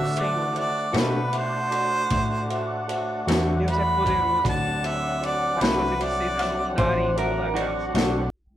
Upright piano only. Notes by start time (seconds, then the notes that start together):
0.15 F#4 A4 C5 E5
0.53 F#4 A4 C5 E5
0.92 F#4 A4 C5 E5
1.31 F#4 A4 C5 E5
1.70 F#4 A4 C5 D5
2.10 F#4 A4 C5 E5
2.48 F#4 A4 C5 E5
2.87 F#4 A4 C5 E5
3.26 F#4 A4 C5 E5
3.65 F#4 A4 C5 E5
4.03 F#4 A4 C5 D5
4.42 F#4 A4 C5 D5
4.81 F#4 A4 C5 E5
5.21 F#4 A4 C5 D5
5.60 F#4 A4 C5 E5
5.98 F#4 A4 C5 E5
6.37 F#4 A4 C5 E5
6.76 F#4 A4 C5 E5
7.15 F#4 A4 C5 E5
7.54 F#4 A4 C5 D5
7.93 F#4 A4 C5 D5